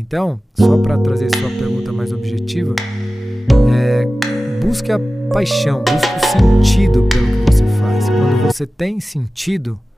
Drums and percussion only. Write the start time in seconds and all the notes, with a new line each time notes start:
1.33 finger snap
2.78 finger snap
3.50 kick
4.22 finger snap
5.87 snare
6.03 snare
6.23 snare
6.39 kick
7.11 finger snap
7.47 kick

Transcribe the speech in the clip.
Então, só para trazer sua pergunta mais objetiva, é, busque a paixão, busque o sentido pelo que você faz. Quando você tem sentido,